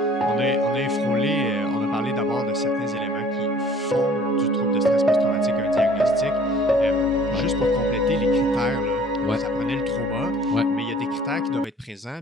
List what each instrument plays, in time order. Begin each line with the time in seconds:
Already playing: ambient pad G#3 C#4 G#4 C#5, felt piano F#5
0.21 felt piano G#5
3.91 synth drone G#1, felt piano B4
4.54 ambient pad A#5
4.85 felt piano C#5
5.08 felt piano D#5
5.59 ambient pad B4
5.77 felt piano E5
6.00 felt piano D#5
6.69 felt piano C#5
7.61 felt piano B4
11.24 synth drone G#1